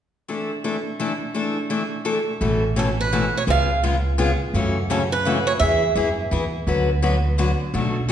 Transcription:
0.28 steel-string acoustic guitar E3 A3 D4 E4 A4
0.64 steel-string acoustic guitar E3 A3 D4 E4 A4
0.99 steel-string acoustic guitar E3 A3 D4 E4 A4
1.34 steel-string acoustic guitar E3 A3 D4 E4 A4
1.70 steel-string acoustic guitar E3 A3 D4 E4 A4
2.05 steel-string acoustic guitar E3 A3 D4 E4 A4
2.41 upright bass A1, steel-string acoustic guitar B2 E3 A3 C#4 A4
2.76 steel-string acoustic guitar B2 E3 A3 C#4 A4
3.01 steel-string acoustic guitar B4
3.12 steel-string acoustic guitar B2 E3 A3 C#4 A4
3.37 steel-string acoustic guitar C#5
3.47 upright bass C#2, steel-string acoustic guitar C#3 G#3 B3 F4 G#4 F5
3.83 steel-string acoustic guitar C#3 G#3 B3 F4 G#4
4.18 steel-string acoustic guitar C#3 G#3 B3 F4 G#4
4.54 upright bass F#2, steel-string acoustic guitar C#3 E3 A3 C#4 F#4
4.90 steel-string acoustic guitar C#3 E3 A3 C#4 F#4 A4
5.12 steel-string acoustic guitar B4
5.25 steel-string acoustic guitar C#3 E3 A3 C#4 F#4
5.47 steel-string acoustic guitar C#5
5.60 upright bass E2, steel-string acoustic guitar E3 B3 E4 G#4 E5
5.95 upright bass F#2, steel-string acoustic guitar E3 B3 E4 G#4
6.31 upright bass E2, steel-string acoustic guitar E3 B3 E4 G#4
6.67 upright bass D2, steel-string acoustic guitar D3 F#3 B3 F#4 B4
7.02 steel-string acoustic guitar D3 F#3 B3 F#4 B4
7.38 steel-string acoustic guitar D3 F#3 B3 F#4 B4
7.74 upright bass B1, steel-string acoustic guitar B2 F#3 A3 D4 F#4

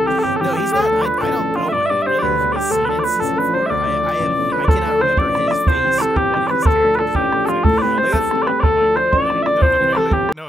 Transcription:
Already playing: flute A4
0.07 upright piano E3 G3 C4, bagpipes G4
0.19 bagpipes A4
0.23 upright piano G1, bagpipes G4, flute G4
0.36 bagpipes A4
0.40 upright piano E3 G3 C4, flute G4, bagpipes G4
0.53 upright piano E3, flute G4, bagpipes G4 A4
0.57 upright piano G3 C4
0.72 upright piano D2, flute A4, bagpipes A4
0.91 upright piano F3 A3 D4
1.02 bagpipes B4 D5
1.06 upright piano F3 A3 D4, flute B4
1.18 bagpipes A4 D5
1.22 upright piano A1, flute A4
1.39 upright piano F3 A3 D4
1.56 upright piano F3 A3 D4, bagpipes F4
1.69 upright piano G2, flute D5, bagpipes D5 E5
1.86 upright piano G3, bagpipes E5
1.90 upright piano B3 D4, bagpipes D5
2.02 upright piano G3, flute C5, bagpipes E5
2.06 upright piano B3 D4, bagpipes C5
2.19 upright piano D2, flute B4, bagpipes B4 D5
2.39 upright piano G3 B3 D4
2.52 upright piano G3 B3 D4, flute G4, bagpipes G4 D5
2.70 upright piano D2, flute A4, bagpipes A4
2.83 flute B4, bagpipes B4
2.88 upright piano F3 A3 D4, flute A4, bagpipes A4
2.99 bagpipes D5
3.04 upright piano F3 A3 D4, bagpipes B4
3.19 upright piano A1, flute A4, bagpipes A4
3.36 upright piano F3 A3 D4, flute B4, bagpipes B4
3.53 upright piano F3 A3 D4, flute C5, bagpipes C5
3.66 flute D5, bagpipes E5
3.70 upright piano D2, bagpipes D5
3.87 upright piano F3 A3 D4
4.02 upright piano F3 A3 D4
4.20 upright piano A1
4.37 upright piano F3 A3 D4
4.52 upright piano F3 A3 D4, bagpipes B4, flute B4
4.64 upright piano D2, bagpipes A4 D5, bodhran
4.69 flute A4
4.86 upright piano F3 A3 D4
5.01 upright piano F3 A3 D4, flute C5, bagpipes C5, bodhran
5.17 upright piano A1, flute D5, bagpipes D5, bodhran
5.35 upright piano F3 A3 D4, bodhran
5.48 upright piano F3 A3 D4, bagpipes D5 E5, bodhran
5.67 upright piano C2, flute C5, bagpipes C5, bodhran
5.84 upright piano E3 G3 C4
5.98 upright piano E3 G3 C4, bagpipes A4 D5, bodhran
6.16 upright piano G1, bagpipes G4, flute G4, bodhran
6.34 upright piano E3 G3 C4, bodhran
6.47 upright piano E3 G3 C4, flute B4, bagpipes B4 D5, bodhran
6.62 upright piano D2, flute A4, bagpipes A4 D5, bodhran
6.83 upright piano F3 A3 D4
6.96 upright piano F3, flute A4, bagpipes A4 B4, bodhran
7.00 upright piano A3 D4
7.15 upright piano A1, flute G4, bagpipes G4, bodhran
7.32 upright piano F3 A3 D4, bodhran
7.45 upright piano F3 A3 D4, bagpipes F4 A4, bodhran
7.64 upright piano A2, bagpipes A4, flute A4, bodhran
7.78 upright piano G3 A3, bagpipes B4 D5, flute B4
7.83 upright piano C4
7.98 upright piano G3 A3 C4, bagpipes C5, flute C5, bodhran
8.13 upright piano E2, bagpipes A4, flute A4, bodhran
8.31 upright piano G3 A3 C4, bodhran
8.42 bagpipes D5
8.47 upright piano G3 A3 C4, bagpipes B4, flute B4, bodhran
8.60 upright piano D2, bagpipes A4 D5, flute A4, bodhran
8.80 upright piano F3 A3 D4
8.96 upright piano F3 A3 D4, bagpipes C5, flute C5, bodhran
9.12 upright piano A1, bagpipes D5, flute D5, bodhran
9.30 upright piano F3 A3 D4, bodhran
9.42 upright piano F3 A3, flute D5, bagpipes E5, bodhran
9.46 upright piano D4, bagpipes D5
9.62 upright piano C2, flute C5, bagpipes C5, bodhran
9.79 upright piano E3 G3 C4, flute B4
9.93 upright piano E3 G3 C4, flute A4, bagpipes D5, bodhran
9.97 bagpipes A4
10.11 upright piano G1, flute G4, bagpipes G4, bodhran
10.28 upright piano E3 G3 C4, flute A4, bodhran

